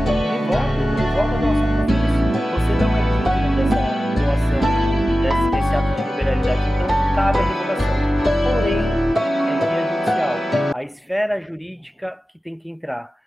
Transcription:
Already playing: E1 B2 A3 F#4 F#5
0.05 D3 A3 B3 F#4 D5
0.51 D1 C#3 F#4
0.55 A3
0.96 D1 D3 A3 D4 E5
1.00 F#4
1.42 G1 C#4 F#4
1.46 A3
1.88 A1 A2 B2 G3 B3 C#4 E4
2.33 B3 C#4 E4
2.38 B3
2.57 A1
2.78 A1 G3 B3 C#4
2.83 E4
3.24 G1 C#4 E4 F#5
3.29 B3
3.69 A2 G3 B3 C#4 E4 G5
4.15 A1 C#4 D4 E4
4.19 B3
4.60 G1 G3 B3 C#4 E4 A5
4.65 E4
5.06 F#1 C#4 E4
5.10 B3
5.31 B5
5.52 G1 D3 F#3 G3 C#4 G5
5.98 B3
6.21 G1
6.43 G1 B3
6.88 F#1 C#4 A5
7.34 B3 E4 B5
7.79 G1 D4
8.24 F#1 E4 D5
8.70 D1
9.14 E3 F#3 C#4 E4 E5
9.61 B3 E5
10.06 B3 F#5
10.52 C#3 D5

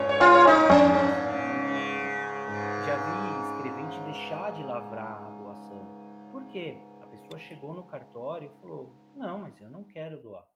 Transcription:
Already playing: C#2 C#3
0.00 G#2
0.09 C#5
0.20 F4, tabla na
0.34 C#5
0.44 C#3 D#4, tabla na
0.70 G#2 C#4, tabla na, tabla ge
1.14 C#3
1.59 C#3
2.03 C#2
2.48 G#2

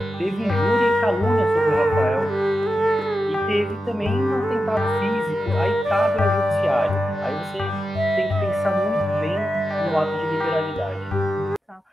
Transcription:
Already playing: G2 D3 G3 A#4
0.14 tabla na
0.30 G3
0.43 D5
0.50 A#4, tabla na, tabla ge
0.91 G2
1.21 A4, tabla tin, tabla ge
1.55 D3, tabla na
1.74 tabla ke
1.92 tabla tin, tabla ge
2.17 G3
2.22 A4
2.30 G4
2.63 A4, tabla te
2.77 G3
2.99 G4, tabla te
3.34 tabla na
3.40 G2
3.70 tabla ke
4.01 D3 A4
4.06 G4, tabla na, tabla ge
4.43 A4
4.62 G3
4.77 A4, tabla na, tabla ge
4.89 A#4
5.12 tabla te
5.26 G3
5.47 D5, tabla tin, tabla ge
5.53 A#4
5.84 G2 D5
6.19 D5, tabla na, tabla ge
6.49 D3
6.89 tabla tin, tabla ge
7.08 G3
7.24 tabla na
7.60 tabla na, tabla ge
7.73 G3
7.95 E5, tabla ge
8.30 D#5, tabla tin, tabla ge
8.34 G2
8.47 D5
8.65 tabla na
8.94 D3
9.00 tabla tin, tabla ge
9.37 E5
9.54 G3
9.71 D5, tabla na
9.91 A#4
10.16 G3
10.40 tabla na
10.76 G2, tabla ke
11.11 G4, tabla na, tabla ge
11.37 D3
11.47 A4

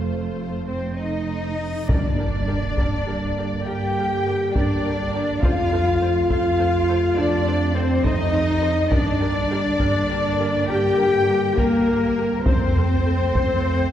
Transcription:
Already playing: F1 F2 C3 A3 F4 A4 C5, reverse cymbal
0.68 C4 C5
0.98 D#4 D#5
1.88 G2 D3 A#3 D4 G4 A#4 D5, taiko, sub drop
2.19 G4 A#4
2.47 G4 A#4
2.77 G2 G4 A#4, taiko
3.06 G4 A#4
3.37 G4 A#4
3.66 G2 G4 A#4 G5
3.98 G4 A#4
4.27 G4 A#4
4.54 G2 D4 G4 A#4 D5, taiko
4.85 G4 A#4
5.14 G4 A#4
5.42 F2 C3 A3 F4 A4 C5 F5, taiko
5.73 A4 C5
6.01 A4 C5
6.29 F2 F4 A4 C5 F5, taiko
6.59 A4 C5
6.89 A4 C5
7.16 F2 D4 A4 C5 D5
7.47 A4 C5
7.75 C4 A4 C5
8.04 F2 D#4 A4 C5 D#5, taiko
8.33 A4 C5
8.61 A4 C5
8.91 G2 D3 A#3 D4 G4 A#4 D5, taiko
9.20 G4 A#4
9.51 G4 A#4
9.79 G2 G4 A#4, taiko
10.09 G4 A#4
10.40 G4 A#4
10.68 G2 G4 A#4 G5
10.98 G4 A#4
11.29 G4 A#4
11.57 G2 A#3 G4 A#4, taiko
11.87 G4 A#4
12.17 G4 A#4
12.44 F2 F3 A3 C4 A4 C5, taiko
12.76 A4 C5, taiko low
13.06 A4 C5
13.35 F2 A4 C5, taiko
13.65 A4 C5

